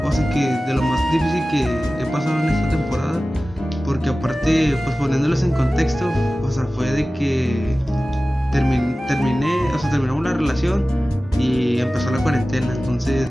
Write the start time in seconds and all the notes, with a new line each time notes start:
Already playing: D#5
0.11 G#1 G#2 F#3 B3 D#4 F5, kick, cross-stick, closed hi-hat
0.33 F#5, closed hi-hat
0.54 closed hi-hat
0.76 D#2 F#3 B3 D#4 A#5, kick, closed hi-hat
0.97 D#2 D#3, kick, cross-stick, closed hi-hat
1.19 D#2 F#3 B3 D#4 G#5, closed hi-hat
1.40 closed hi-hat
1.61 F3 B3 D#4, kick, closed hi-hat
1.66 D#5
1.83 C#2 C#3, kick, cross-stick, closed hi-hat
2.04 F3 B3 D#4, closed hi-hat
2.09 F5
2.26 cross-stick, closed hi-hat
2.48 G#1 G#3 C4 D4, closed hi-hat
2.70 A#1 A#2, kick, closed hi-hat
2.91 F2, cross-stick, closed hi-hat
3.13 G#3 C4 D4, closed hi-hat
3.34 kick, closed hi-hat
3.56 D#2 D#3 G3 D4 F4
4.00 G3 D4 F4
4.20 A#1 D5
4.42 A#1 A#2 G3 D4 F4 D#5
4.64 A#1 F5
5.07 A#3 E4 G#4
5.29 C2 C3
5.50 E5
5.71 A#3 E4 G#4 F#5
5.93 G#1 G#5
6.14 G#1 C3 A#3 E4 G#4
6.36 G#1
6.80 G#3 D#4 G4
7.00 F2 F3
7.45 G#3 D#4 G4
7.64 C2
7.86 C2 C3 G#3 D#4 G#5
8.08 C2
8.52 G#3 C4 F4 G5
8.73 D2 D3
8.78 F5
8.99 G5
9.18 G#3 C4 F4
9.22 A#5
9.38 G#2 C6
9.59 C#2 C#3 F3 B3 D#4 B5
9.81 G#1 G#5
10.24 D#3 A#3 D4
10.45 C2 C3, kick, cross-stick, closed hi-hat
10.67 closed hi-hat
10.88 D#3 A#3 D4, closed hi-hat
11.10 G2, kick, closed hi-hat
11.32 G2 D#3 A#3 D4, kick, cross-stick, closed hi-hat
11.53 G2, closed hi-hat
11.74 D#5, closed hi-hat
11.96 F#3 B3 D#4, kick, closed hi-hat
12.17 G#1 G#2 F#5, kick, cross-stick, closed hi-hat
12.39 closed hi-hat
12.61 F#3 B3 D#4, cross-stick, closed hi-hat
12.83 B1, kick, closed hi-hat
13.04 C#2 C#3 F3 B3 D#4, kick, closed hi-hat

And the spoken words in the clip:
o sea que de lo más difícil que he pasado en esta temporada, porque aparte, pues poniéndolos en contexto, o sea, fue de que termin- terminé, o sea, terminamos la relación y empezó la cuarentena, entonces